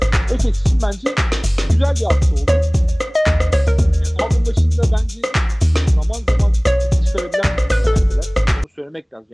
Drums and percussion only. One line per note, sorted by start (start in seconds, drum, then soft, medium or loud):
0.02 cross-stick loud
0.02 shaker medium
0.13 kick loud
0.13 clap loud
0.13 shaker medium
0.28 shaker medium
0.40 shaker loud
0.54 shaker soft
0.66 kick loud
0.66 shaker medium
0.80 shaker medium
0.92 shaker medium
1.06 cross-stick loud
1.06 shaker medium
1.18 kick medium
1.18 clap loud
1.18 shaker medium
1.32 snare medium
1.32 shaker medium
1.44 open hi-hat medium
1.44 shaker loud
1.58 snare medium
1.58 shaker medium
1.70 shaker medium
1.85 shaker soft
1.96 shaker loud
2.10 cross-stick loud
2.10 shaker medium
2.22 kick loud
2.22 shaker medium
2.36 shaker medium
2.48 cross-stick loud
2.48 shaker loud
2.62 shaker soft
2.74 kick loud
2.74 shaker medium
2.88 shaker medium
3.00 cross-stick medium
3.00 shaker medium
3.15 shaker medium
3.26 kick loud
3.26 clap loud
3.26 shaker medium
3.40 cross-stick loud
3.40 shaker medium
3.52 cross-stick loud
3.52 open hi-hat medium
3.52 shaker loud
3.67 shaker medium
3.79 kick loud
3.79 shaker medium
3.93 shaker soft
4.05 shaker loud
4.19 cross-stick loud
4.19 shaker medium
4.31 kick loud
4.31 shaker medium
4.45 shaker medium
4.57 shaker loud
4.71 shaker soft
4.83 kick loud
4.83 shaker medium
4.97 shaker medium
5.09 shaker medium
5.23 cross-stick loud
5.23 shaker medium
5.35 kick loud
5.35 clap loud
5.35 shaker medium
5.50 shaker medium
5.61 open hi-hat medium
5.61 shaker loud
5.76 snare medium
5.76 shaker medium
5.87 kick loud
5.87 shaker medium
6.02 shaker soft
6.14 shaker loud
6.28 cross-stick loud
6.28 shaker medium
6.39 kick loud
6.39 shaker medium
6.54 shaker medium
6.65 cross-stick loud
6.65 shaker loud
6.80 shaker soft
6.92 kick loud
6.92 shaker medium
7.06 shaker medium
7.18 cross-stick medium
7.18 shaker medium
7.32 shaker medium
7.44 kick loud
7.44 clap loud
7.44 shaker medium
7.58 cross-stick loud
7.58 shaker medium
7.70 cross-stick loud
7.70 open hi-hat medium
7.70 shaker medium
7.84 shaker medium
7.96 kick loud
7.96 shaker medium
8.11 shaker soft
8.22 shaker loud
8.36 cross-stick loud
8.36 shaker medium
8.48 kick loud
8.48 clap loud
8.48 shaker medium